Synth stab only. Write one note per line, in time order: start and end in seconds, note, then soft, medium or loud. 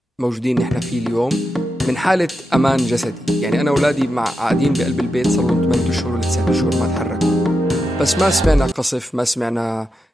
0.56 1.28 F3 medium
0.56 1.28 G#3 medium
0.56 1.28 C4 medium
0.56 1.29 D#4 medium
0.56 1.29 G4 loud
1.31 1.53 F3 medium
1.31 1.53 G#3 medium
1.31 1.53 C4 medium
1.31 1.53 D#4 medium
1.31 1.53 G#4 medium
1.55 2.51 F3 medium
1.55 2.51 G#3 medium
1.55 2.51 C4 medium
1.55 2.52 D#4 medium
1.55 2.52 A#4 medium
2.53 3.25 F3 medium
2.53 3.25 G#3 medium
2.53 3.25 C4 medium
2.53 3.25 D#4 medium
2.53 3.26 G4 loud
3.27 3.50 F3 medium
3.27 3.50 G#3 medium
3.27 3.50 C4 medium
3.27 3.50 D#4 medium
3.27 3.50 G#4 medium
3.52 4.48 F3 medium
3.52 4.48 G#3 medium
3.52 4.48 C4 medium
3.52 4.48 D#4 medium
3.52 4.48 A#4 medium
4.50 5.22 F3 medium
4.50 5.22 G#3 medium
4.50 5.22 C4 medium
4.50 5.22 D#4 medium
4.50 5.22 G4 loud
5.24 5.46 F3 medium
5.24 5.46 G#3 medium
5.24 5.47 C4 medium
5.24 5.47 D#4 medium
5.24 5.47 G#4 medium
5.48 6.45 F3 medium
5.48 6.45 G#3 medium
5.48 6.45 C4 medium
5.48 6.45 D#4 medium
5.48 6.45 A#4 medium
6.47 7.18 F3 medium
6.47 7.18 G#3 medium
6.47 7.19 C4 medium
6.47 7.19 D#4 medium
6.47 7.19 G4 loud
7.21 7.43 F3 medium
7.21 7.43 G#3 medium
7.21 7.43 C4 medium
7.21 7.43 D#4 medium
7.21 7.43 G#4 medium
7.45 8.41 F3 medium
7.45 8.41 G#3 medium
7.45 8.42 C4 medium
7.45 8.42 D#4 medium
7.45 8.42 A#4 medium
8.43 8.72 F3 medium
8.43 8.72 G#3 medium
8.43 8.72 C4 medium
8.43 8.72 D#4 medium
8.43 8.72 G4 loud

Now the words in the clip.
موجودين نحن فيه اليوم من حالة أمان جسدي. يعني أنا أولادي مع قاعدين بقلب البيت صار لهم 8 أشهر ولا 9 أشهر ما تحركوا. بس ما سمعنا قصف ما سمعنا